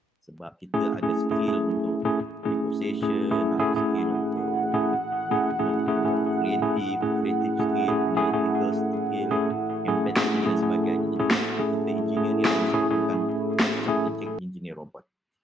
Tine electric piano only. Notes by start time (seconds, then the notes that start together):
0.74 A3 C#4 E4 G#4
1.03 A3 C#4 E4 G#4
1.31 A3 C#4 E4 G#4
1.48 A3 C#4 E4 G#4
2.05 A3 C#4 E4 G#4
2.45 A3 C#4 E4 G#4
3.02 A3 C#4 E4 G#4
3.31 A3 C#4 E4 G#4
3.59 A3 C#4 E4 G#4
3.76 A3 C#4 E4 G#4
4.74 A3 C#4 E4 G#4
5.31 A3 C#4 E4 G#4
5.59 A3 C#4 E4 G#4
5.88 A3 C#4 E4 G#4
6.05 A3 C#4 E4 G#4
6.62 A3 C#4 E4 G#4
7.02 A3 C#4 E4 G#4
7.59 A3 C#4 E4 G#4
7.88 A3 C#4 E4 G#4
8.17 A3 C#4 E4 G#4
8.33 A3 C#4 E4 G#4
9.31 A3 C#4 E4 G#4
9.88 A3 C#4 E4 G#4
10.17 A3 C#4 E4 G#4
10.45 A3 C#4 E4 G#4
10.62 A3 C#4 E4 G#4
11.20 A3 C#4 E4 G#4
11.59 A3 C#4 E4 G#4
12.17 A3 C#4 E4 G#4
12.45 A3 C#4 E4 G#4
12.74 A3 C#4 E4 G#4
12.91 A3 C#4 E4 G#4
13.88 A3 C#4 E4 G#4